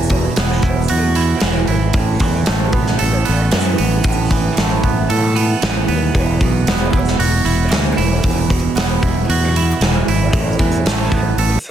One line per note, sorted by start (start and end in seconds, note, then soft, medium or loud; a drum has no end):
0.00 0.27 E1 medium
0.00 1.16 E2 medium
0.00 0.93 E3 medium
0.00 0.36 B3 medium
0.00 0.63 E4 medium
0.00 0.11 F#4 medium
0.10 1.43 B2 medium
0.10 kick medium
0.10 open hi-hat soft
0.36 0.59 E1 medium
0.36 1.97 B3 medium
0.36 snare loud
0.36 open hi-hat medium
0.62 0.85 E1 medium
0.62 1.16 E4 medium
0.62 kick medium
0.62 open hi-hat soft
0.88 1.33 E2 medium
0.88 1.95 F#4 medium
0.88 open hi-hat medium
1.15 1.68 E4 medium
1.15 open hi-hat soft
1.40 1.64 E1 medium
1.40 2.21 E3 medium
1.40 snare medium
1.40 open hi-hat medium
1.67 1.90 G#1 medium
1.67 2.72 E4 medium
1.67 open hi-hat soft
1.93 2.16 A1 medium
1.93 3.26 A2 medium
1.93 kick medium
1.93 open hi-hat medium
2.20 2.42 E2 medium
2.20 3.51 E3 medium
2.20 kick medium
2.20 open hi-hat soft
2.46 2.70 A1 medium
2.46 3.79 A3 medium
2.46 snare loud
2.46 open hi-hat medium
2.73 2.95 A1 medium
2.73 3.25 B3 medium
2.73 kick medium
2.73 open hi-hat soft
2.87 snare soft
2.99 3.22 A1 medium
2.99 4.31 A4 medium
2.99 open hi-hat medium
3.25 3.49 A1 medium
3.25 3.78 B3 medium
3.25 open hi-hat soft
3.51 3.74 F#2 medium
3.51 4.31 E3 medium
3.51 snare medium
3.51 open hi-hat medium
3.78 4.01 A1 medium
3.78 4.83 B3 medium
3.78 open hi-hat medium
4.04 4.48 A1 medium
4.04 5.36 A2 medium
4.04 kick medium
4.04 open hi-hat medium
4.31 5.61 E3 medium
4.31 kick medium
4.31 open hi-hat soft
4.57 4.79 A1 medium
4.57 5.89 A3 medium
4.57 snare loud
4.57 open hi-hat medium
4.84 5.05 A1 medium
4.84 5.35 B3 medium
4.84 kick medium
4.84 open hi-hat soft
5.10 5.53 A2 medium
5.10 6.15 A4 medium
5.10 open hi-hat medium
5.35 5.88 B3 medium
5.35 open hi-hat soft
5.62 5.84 A1 medium
5.62 7.22 E3 medium
5.62 snare medium
5.62 open hi-hat medium
5.88 6.10 D#2 medium
5.88 6.68 B3 medium
5.88 open hi-hat soft
6.15 6.36 E1 medium
6.15 7.46 E2 medium
6.15 kick medium
6.15 open hi-hat medium
6.41 6.63 B1 medium
6.41 7.73 B2 medium
6.41 kick medium
6.41 open hi-hat soft
6.67 6.89 E1 medium
6.67 8.75 B3 medium
6.67 snare loud
6.67 open hi-hat medium
6.93 7.15 E1 medium
6.93 7.45 E4 medium
6.93 kick medium
6.93 open hi-hat soft
7.08 snare soft
7.19 7.40 E1 medium
7.19 8.50 F#4 medium
7.19 open hi-hat medium
7.45 7.67 E1 medium
7.45 7.97 E4 medium
7.45 open hi-hat soft
7.71 7.93 D2 medium
7.71 9.33 E3 medium
7.71 snare medium
7.71 open hi-hat medium
7.97 8.20 E1 medium
7.97 9.02 E4 medium
7.97 open hi-hat soft
8.24 8.67 E1 medium
8.24 9.55 E2 medium
8.24 kick medium
8.24 open hi-hat medium
8.50 9.81 B2 medium
8.50 kick medium
8.50 open hi-hat soft
8.76 8.97 E1 medium
8.76 10.36 B3 medium
8.76 snare medium
8.76 open hi-hat medium
9.02 9.24 E1 medium
9.02 9.56 E4 medium
9.02 kick medium
9.02 open hi-hat soft
9.29 9.72 E2 medium
9.29 10.34 F#4 medium
9.29 open hi-hat medium
9.56 10.08 E4 medium
9.56 open hi-hat soft
9.81 10.02 E1 medium
9.81 10.59 E3 medium
9.81 snare medium
9.81 open hi-hat medium
10.08 10.29 G#1 medium
10.08 11.12 E4 medium
10.08 open hi-hat soft
10.33 10.55 A1 medium
10.33 11.59 A2 medium
10.33 kick loud
10.33 open hi-hat medium
10.59 10.81 E2 medium
10.59 11.59 E3 medium
10.59 kick medium
10.59 open hi-hat soft
10.86 11.08 A1 medium
10.86 11.59 A3 medium
10.86 snare loud
10.86 open hi-hat medium
11.12 11.33 A1 medium
11.12 11.59 B3 medium
11.12 kick medium
11.12 open hi-hat soft
11.38 11.59 A1 medium
11.38 11.59 A4 medium
11.38 open hi-hat medium